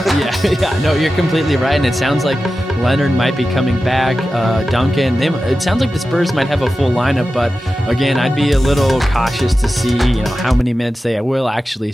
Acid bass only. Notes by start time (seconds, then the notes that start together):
0.09 F#2
0.22 A3
0.34 F#2
0.47 E2
0.59 F#2
0.71 F#2
0.84 F#2
0.96 F#3
1.09 F#2
1.21 F#3
1.33 A2
1.46 F#2
1.58 A2
1.71 F#2
1.83 F#2
1.95 F#2
2.08 B2
2.20 F#3
2.32 A2
2.45 F#3
2.57 F#2
2.70 F#2
2.82 F#2
2.95 F#3
3.07 F#2
3.19 F#3
3.32 A2
3.44 F#2
3.56 A2
3.69 F#2
3.81 F#2
3.94 F#2
4.06 B2
4.19 F#3
4.31 A2
4.43 F#3
4.56 F#2
4.68 F#2
4.80 F#2
4.93 F#3
5.05 F#2
5.18 F#3
5.30 A2
5.43 F#2
5.55 A2
5.67 F#2
5.80 F#2
5.92 F#2
6.04 B2
6.17 F#3
6.29 A2
6.42 F#3
6.54 F#2
6.67 F#2
6.79 F#2
6.91 F#3
7.04 F#2
7.16 F#3
7.28 A2
7.41 F#2
7.53 A2
7.66 F#2
7.78 F#2
7.90 F#2
8.03 B2
8.15 F#3
8.27 A2
8.40 F#3
8.52 F#2
8.65 F#2
8.77 F#2
8.90 F#3
9.02 F#2
9.14 F#3
9.27 A2
9.39 F#2
9.51 A2
9.64 F#2
9.76 F#2
9.89 F#2
10.01 B2
10.14 F#3
10.26 A2
10.38 F#3
10.51 F#2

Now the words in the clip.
yeah, yeah, no, you're completely right. And it sounds like Leonard might be coming back. Uh, Duncan, they, it sounds like the Spurs might have a full lineup, but again, I'd be a little cautious to see, you know, how many minutes they will actually